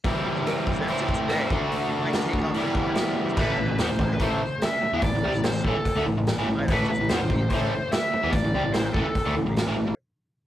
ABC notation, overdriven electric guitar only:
X:1
M:4/4
L:1/16
Q:1/4=145
K:Am
V:1 name="Overdriven electric guitar" clef=bass
[C,E,G,CE]8 [A,,E,A,CE]6 [D,A,D^F]2- | [D,A,D^F]8 [E,G,B,E]8 | [A,,E,A,]2 [A,,E,] [A,,E,] [E,B,] [A,,E,] [A,,E,]2 [A,,E,A,]2 z4 z [E,B,] | [A,,E,] [A,,E,] [C,G,] [A,,E,] [A,,E,]2 [A,,E,] z2 [D,A,] [A,,E,] [A,,E,]2 [A,,E,] [A,,E,] [A,,E,] |
[A,,E,A,]2 [A,,E,] [A,,E,] [E,B,] [A,,E,] [A,,E,]2 [A,,E,A,]2 z4 z [E,B,] | [A,,E,] [A,,E,] [C,G,] [A,,E,] [A,,E,]2 [A,,E,] z2 [D,A,] [A,,E,] [A,,E,]2 [A,,E,] [A,,E,] [A,,E,] |]